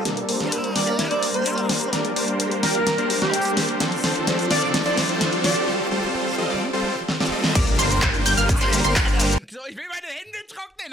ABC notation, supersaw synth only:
X:1
M:4/4
L:1/16
Q:1/4=128
K:Gm
V:1 name="Supersaw synth"
[G,B,DBd]2 [G,B,DBc]4 [G,B,DBg] [G,B,DBf] z [G,B,DBc]2 [G,B,DBc]4- [G,B,DBc] | [G,B,DBd]2 [G,B,DBc]4 [G,B,DBg] [G,B,DBf] z [G,B,DBc]2 [G,B,DBc]4- [G,B,DBc] | [F,CDAc]2 [F,CDAc]4 [F,CDAf] [F,CDAd] z [F,CDAc]2 [F,CDAc]4- [F,CDAc] | [G,CFAc]2 [G,CFAc]4 [G,CFAe] [G,CFAd] z [G,CFAc]2 z2 [G,CFAd] [G,CFAe]2 |
[G,B,DBd]2 [G,B,DBc]4 [G,B,DBg] [G,B,DBf] z [G,B,DBc]2 [G,B,DBc]4- [G,B,DBc] |]